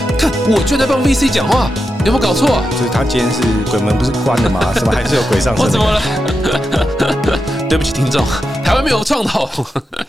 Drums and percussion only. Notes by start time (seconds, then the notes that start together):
0.09 kick, closed hi-hat
0.33 open hi-hat
0.45 closed hi-hat
0.57 kick, snare, clap, closed hi-hat
0.81 open hi-hat
0.93 closed hi-hat
1.04 kick, closed hi-hat
1.28 snare, open hi-hat
1.40 closed hi-hat
1.52 kick, snare, clap, closed hi-hat
1.64 closed hi-hat
1.76 open hi-hat
1.88 closed hi-hat
2.00 kick, closed hi-hat
2.24 open hi-hat
2.35 closed hi-hat
2.47 kick, snare, clap, closed hi-hat
2.71 open hi-hat
2.83 closed hi-hat
2.95 kick, closed hi-hat
3.19 open hi-hat
3.31 closed hi-hat
3.43 kick, snare, clap, closed hi-hat
3.55 closed hi-hat
3.66 open hi-hat
3.78 closed hi-hat
3.90 kick, closed hi-hat
4.02 closed hi-hat
4.14 open hi-hat
4.26 closed hi-hat
4.38 kick, snare, clap, closed hi-hat
4.50 closed hi-hat
4.62 kick, clap, open hi-hat
4.74 closed hi-hat
4.85 kick, closed hi-hat
5.09 snare, open hi-hat
5.21 closed hi-hat
5.33 kick, snare, clap, open hi-hat
5.45 closed hi-hat
5.57 open hi-hat, high tom
5.69 closed hi-hat, mid tom
5.81 kick, closed hi-hat, crash
5.93 closed hi-hat
6.04 closed hi-hat
6.16 closed hi-hat
6.28 kick, snare, closed hi-hat
6.40 closed hi-hat
6.52 closed hi-hat
6.64 closed hi-hat
6.76 kick, closed hi-hat
7.00 closed hi-hat
7.12 closed hi-hat
7.24 kick, snare, closed hi-hat
7.36 closed hi-hat
7.48 closed hi-hat
7.59 closed hi-hat
7.71 kick, closed hi-hat
7.83 closed hi-hat
7.95 closed hi-hat
8.07 closed hi-hat
8.19 kick, snare, closed hi-hat
8.31 closed hi-hat
8.43 closed hi-hat
8.55 closed hi-hat
8.66 kick, closed hi-hat
8.90 closed hi-hat